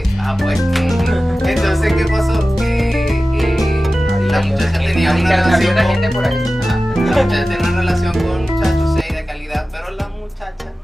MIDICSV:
0, 0, Header, 1, 5, 480
1, 0, Start_track
1, 0, Tempo, 505902
1, 41, Time_signature, 4, 2, 24, 8
1, 8545, End_track
2, 0, Start_track
2, 0, Title_t, "Tonewheel organ"
2, 0, Program_c, 0, 16
2, 392, Note_on_c, 0, 62, 73
2, 532, Note_off_c, 0, 62, 0
2, 560, Note_on_c, 0, 60, 70
2, 852, Note_off_c, 0, 60, 0
2, 856, Note_on_c, 0, 58, 74
2, 1004, Note_off_c, 0, 58, 0
2, 1017, Note_on_c, 0, 59, 69
2, 1321, Note_off_c, 0, 59, 0
2, 1338, Note_on_c, 0, 60, 74
2, 1484, Note_off_c, 0, 60, 0
2, 1491, Note_on_c, 0, 64, 68
2, 1798, Note_off_c, 0, 64, 0
2, 1822, Note_on_c, 0, 65, 83
2, 1967, Note_off_c, 0, 65, 0
2, 1985, Note_on_c, 0, 64, 77
2, 2285, Note_off_c, 0, 64, 0
2, 2297, Note_on_c, 0, 55, 55
2, 2444, Note_off_c, 0, 55, 0
2, 2468, Note_on_c, 0, 58, 73
2, 2767, Note_off_c, 0, 58, 0
2, 2786, Note_on_c, 0, 62, 84
2, 2929, Note_off_c, 0, 62, 0
2, 2939, Note_on_c, 0, 64, 67
2, 3242, Note_off_c, 0, 64, 0
2, 3254, Note_on_c, 0, 65, 80
2, 3403, Note_off_c, 0, 65, 0
2, 3426, Note_on_c, 0, 67, 75
2, 3726, Note_off_c, 0, 67, 0
2, 3737, Note_on_c, 0, 71, 87
2, 4177, Note_off_c, 0, 71, 0
2, 5351, Note_on_c, 0, 72, 69
2, 5648, Note_off_c, 0, 72, 0
2, 5662, Note_on_c, 0, 70, 77
2, 5807, Note_off_c, 0, 70, 0
2, 5830, Note_on_c, 0, 71, 76
2, 5972, Note_off_c, 0, 71, 0
2, 5987, Note_on_c, 0, 72, 84
2, 6130, Note_off_c, 0, 72, 0
2, 6139, Note_on_c, 0, 71, 74
2, 6286, Note_off_c, 0, 71, 0
2, 6298, Note_on_c, 0, 69, 76
2, 6601, Note_off_c, 0, 69, 0
2, 6616, Note_on_c, 0, 67, 83
2, 6763, Note_off_c, 0, 67, 0
2, 6775, Note_on_c, 0, 65, 71
2, 7689, Note_off_c, 0, 65, 0
2, 8056, Note_on_c, 0, 64, 83
2, 8545, Note_off_c, 0, 64, 0
2, 8545, End_track
3, 0, Start_track
3, 0, Title_t, "Hollow-body jazz guitar"
3, 0, Program_c, 1, 26
3, 1800, Note_on_c, 1, 58, 63
3, 1805, Note_on_c, 1, 64, 69
3, 1814, Note_on_c, 1, 69, 70
3, 1944, Note_off_c, 1, 58, 0
3, 1947, Note_off_c, 1, 64, 0
3, 1952, Note_off_c, 1, 69, 0
3, 3239, Note_on_c, 1, 58, 60
3, 3246, Note_on_c, 1, 64, 67
3, 3252, Note_on_c, 1, 69, 72
3, 3848, Note_off_c, 1, 58, 0
3, 3852, Note_off_c, 1, 64, 0
3, 3855, Note_off_c, 1, 69, 0
3, 4690, Note_on_c, 1, 53, 63
3, 4698, Note_on_c, 1, 59, 62
3, 4702, Note_on_c, 1, 64, 60
3, 5134, Note_off_c, 1, 53, 0
3, 5138, Note_off_c, 1, 59, 0
3, 5141, Note_off_c, 1, 64, 0
3, 5166, Note_on_c, 1, 53, 61
3, 5170, Note_on_c, 1, 59, 60
3, 5179, Note_on_c, 1, 64, 65
3, 5308, Note_off_c, 1, 53, 0
3, 5310, Note_off_c, 1, 59, 0
3, 5314, Note_off_c, 1, 64, 0
3, 6597, Note_on_c, 1, 53, 65
3, 6605, Note_on_c, 1, 59, 68
3, 6611, Note_on_c, 1, 64, 58
3, 6743, Note_off_c, 1, 53, 0
3, 6746, Note_off_c, 1, 59, 0
3, 6750, Note_off_c, 1, 64, 0
3, 7728, Note_on_c, 1, 58, 60
3, 7731, Note_on_c, 1, 64, 59
3, 7734, Note_on_c, 1, 69, 65
3, 8012, Note_off_c, 1, 58, 0
3, 8014, Note_off_c, 1, 64, 0
3, 8016, Note_off_c, 1, 69, 0
3, 8514, Note_on_c, 1, 58, 56
3, 8545, Note_off_c, 1, 58, 0
3, 8545, End_track
4, 0, Start_track
4, 0, Title_t, "Tonewheel organ"
4, 0, Program_c, 2, 16
4, 42, Note_on_c, 2, 43, 78
4, 507, Note_off_c, 2, 43, 0
4, 511, Note_on_c, 2, 41, 81
4, 981, Note_off_c, 2, 41, 0
4, 989, Note_on_c, 2, 40, 80
4, 1293, Note_off_c, 2, 40, 0
4, 1314, Note_on_c, 2, 40, 36
4, 1396, Note_off_c, 2, 40, 0
4, 1474, Note_on_c, 2, 38, 82
4, 1943, Note_off_c, 2, 38, 0
4, 1958, Note_on_c, 2, 36, 83
4, 2426, Note_off_c, 2, 36, 0
4, 2438, Note_on_c, 2, 34, 84
4, 2906, Note_off_c, 2, 34, 0
4, 2917, Note_on_c, 2, 36, 81
4, 3385, Note_off_c, 2, 36, 0
4, 3397, Note_on_c, 2, 38, 82
4, 3865, Note_off_c, 2, 38, 0
4, 3874, Note_on_c, 2, 43, 88
4, 4343, Note_off_c, 2, 43, 0
4, 4350, Note_on_c, 2, 40, 86
4, 4821, Note_off_c, 2, 40, 0
4, 4830, Note_on_c, 2, 41, 84
4, 5301, Note_off_c, 2, 41, 0
4, 5315, Note_on_c, 2, 43, 89
4, 5784, Note_off_c, 2, 43, 0
4, 5795, Note_on_c, 2, 47, 78
4, 6263, Note_off_c, 2, 47, 0
4, 6273, Note_on_c, 2, 45, 84
4, 6575, Note_off_c, 2, 45, 0
4, 6595, Note_on_c, 2, 45, 41
4, 6676, Note_off_c, 2, 45, 0
4, 6751, Note_on_c, 2, 43, 79
4, 7054, Note_off_c, 2, 43, 0
4, 7076, Note_on_c, 2, 43, 38
4, 7157, Note_off_c, 2, 43, 0
4, 7227, Note_on_c, 2, 41, 84
4, 7699, Note_off_c, 2, 41, 0
4, 7713, Note_on_c, 2, 40, 77
4, 7871, Note_off_c, 2, 40, 0
4, 7872, Note_on_c, 2, 36, 47
4, 8031, Note_on_c, 2, 34, 63
4, 8035, Note_off_c, 2, 36, 0
4, 8183, Note_off_c, 2, 34, 0
4, 8195, Note_on_c, 2, 38, 86
4, 8545, Note_off_c, 2, 38, 0
4, 8545, End_track
5, 0, Start_track
5, 0, Title_t, "Drums"
5, 42, Note_on_c, 9, 36, 67
5, 44, Note_on_c, 9, 49, 65
5, 137, Note_off_c, 9, 36, 0
5, 138, Note_off_c, 9, 49, 0
5, 365, Note_on_c, 9, 51, 45
5, 460, Note_off_c, 9, 51, 0
5, 521, Note_on_c, 9, 44, 54
5, 521, Note_on_c, 9, 51, 54
5, 523, Note_on_c, 9, 38, 59
5, 616, Note_off_c, 9, 44, 0
5, 616, Note_off_c, 9, 51, 0
5, 617, Note_off_c, 9, 38, 0
5, 844, Note_on_c, 9, 51, 47
5, 846, Note_on_c, 9, 38, 52
5, 939, Note_off_c, 9, 51, 0
5, 941, Note_off_c, 9, 38, 0
5, 1004, Note_on_c, 9, 51, 54
5, 1099, Note_off_c, 9, 51, 0
5, 1323, Note_on_c, 9, 51, 39
5, 1418, Note_off_c, 9, 51, 0
5, 1483, Note_on_c, 9, 44, 59
5, 1483, Note_on_c, 9, 51, 64
5, 1485, Note_on_c, 9, 38, 62
5, 1578, Note_off_c, 9, 44, 0
5, 1578, Note_off_c, 9, 51, 0
5, 1579, Note_off_c, 9, 38, 0
5, 1803, Note_on_c, 9, 51, 40
5, 1897, Note_off_c, 9, 51, 0
5, 1962, Note_on_c, 9, 51, 53
5, 2057, Note_off_c, 9, 51, 0
5, 2283, Note_on_c, 9, 51, 45
5, 2378, Note_off_c, 9, 51, 0
5, 2442, Note_on_c, 9, 44, 51
5, 2442, Note_on_c, 9, 51, 57
5, 2443, Note_on_c, 9, 38, 55
5, 2536, Note_off_c, 9, 44, 0
5, 2536, Note_off_c, 9, 51, 0
5, 2538, Note_off_c, 9, 38, 0
5, 2764, Note_on_c, 9, 51, 46
5, 2859, Note_off_c, 9, 51, 0
5, 2915, Note_on_c, 9, 51, 55
5, 3010, Note_off_c, 9, 51, 0
5, 3238, Note_on_c, 9, 51, 41
5, 3333, Note_off_c, 9, 51, 0
5, 3397, Note_on_c, 9, 44, 49
5, 3397, Note_on_c, 9, 51, 67
5, 3399, Note_on_c, 9, 38, 65
5, 3492, Note_off_c, 9, 44, 0
5, 3492, Note_off_c, 9, 51, 0
5, 3494, Note_off_c, 9, 38, 0
5, 3721, Note_on_c, 9, 51, 44
5, 3816, Note_off_c, 9, 51, 0
5, 3880, Note_on_c, 9, 51, 52
5, 3975, Note_off_c, 9, 51, 0
5, 4200, Note_on_c, 9, 51, 44
5, 4295, Note_off_c, 9, 51, 0
5, 4360, Note_on_c, 9, 44, 52
5, 4360, Note_on_c, 9, 51, 60
5, 4362, Note_on_c, 9, 38, 61
5, 4455, Note_off_c, 9, 44, 0
5, 4455, Note_off_c, 9, 51, 0
5, 4457, Note_off_c, 9, 38, 0
5, 4679, Note_on_c, 9, 51, 43
5, 4773, Note_off_c, 9, 51, 0
5, 4837, Note_on_c, 9, 51, 53
5, 4932, Note_off_c, 9, 51, 0
5, 5160, Note_on_c, 9, 51, 41
5, 5254, Note_off_c, 9, 51, 0
5, 5318, Note_on_c, 9, 44, 59
5, 5318, Note_on_c, 9, 51, 63
5, 5320, Note_on_c, 9, 38, 68
5, 5413, Note_off_c, 9, 44, 0
5, 5413, Note_off_c, 9, 51, 0
5, 5415, Note_off_c, 9, 38, 0
5, 5639, Note_on_c, 9, 51, 42
5, 5734, Note_off_c, 9, 51, 0
5, 5800, Note_on_c, 9, 51, 57
5, 5895, Note_off_c, 9, 51, 0
5, 6117, Note_on_c, 9, 51, 45
5, 6119, Note_on_c, 9, 38, 37
5, 6212, Note_off_c, 9, 51, 0
5, 6214, Note_off_c, 9, 38, 0
5, 6280, Note_on_c, 9, 44, 59
5, 6280, Note_on_c, 9, 51, 59
5, 6282, Note_on_c, 9, 38, 64
5, 6375, Note_off_c, 9, 44, 0
5, 6375, Note_off_c, 9, 51, 0
5, 6377, Note_off_c, 9, 38, 0
5, 6600, Note_on_c, 9, 51, 43
5, 6695, Note_off_c, 9, 51, 0
5, 6761, Note_on_c, 9, 51, 59
5, 6855, Note_off_c, 9, 51, 0
5, 7082, Note_on_c, 9, 51, 44
5, 7177, Note_off_c, 9, 51, 0
5, 7241, Note_on_c, 9, 44, 53
5, 7241, Note_on_c, 9, 51, 67
5, 7243, Note_on_c, 9, 38, 63
5, 7336, Note_off_c, 9, 44, 0
5, 7336, Note_off_c, 9, 51, 0
5, 7338, Note_off_c, 9, 38, 0
5, 7563, Note_on_c, 9, 51, 45
5, 7657, Note_off_c, 9, 51, 0
5, 7719, Note_on_c, 9, 51, 59
5, 7814, Note_off_c, 9, 51, 0
5, 8039, Note_on_c, 9, 51, 44
5, 8134, Note_off_c, 9, 51, 0
5, 8199, Note_on_c, 9, 44, 58
5, 8199, Note_on_c, 9, 51, 63
5, 8201, Note_on_c, 9, 38, 64
5, 8294, Note_off_c, 9, 44, 0
5, 8294, Note_off_c, 9, 51, 0
5, 8296, Note_off_c, 9, 38, 0
5, 8545, End_track
0, 0, End_of_file